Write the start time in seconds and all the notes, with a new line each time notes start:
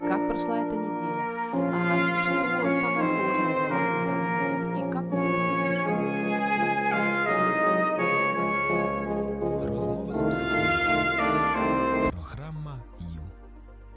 Already playing: A#1 F3 D4
0.01 A#4
0.76 A#3 A#4
1.52 A#1 F3 C#4 F4 F5
1.90 F3 C#4
2.25 A#1 F3 C#4
2.60 F3 C#4 C#5
2.97 A1 F3 C4 D#4 C5
3.33 F3 D#4
3.69 A#1 F3 A#3 C#4 A#4
4.04 F3 A#3 C#4 A#4
4.40 A#1 F3 C#4
4.76 F3 C#4
5.12 A#1 F3 C#4 C#5
5.49 F3 C#4
5.84 C#2 F3 G#3 G#4 G#5
6.22 F3 G#3
6.57 C#2 F3 G#3
6.91 F3 G#3 F4 F5
7.26 C2 F#3 G#3 D#4 D#5
7.63 F#3 G#3
7.97 C#2 F3 G#3 C#4 C#5
8.33 F3 G#3 C#4 C#5
8.69 C#2 F3 G#3
9.05 F3 G#3
9.41 C#2 F3 G#3
9.77 F3 G#3
10.11 C2 D#3 A3 F4 F5
10.48 D#3 A3
10.83 C2 D#3 A3
11.19 D#3 A3 D4 D5
11.54 C2 D#3 A3 C4 C5
11.92 D#3 A3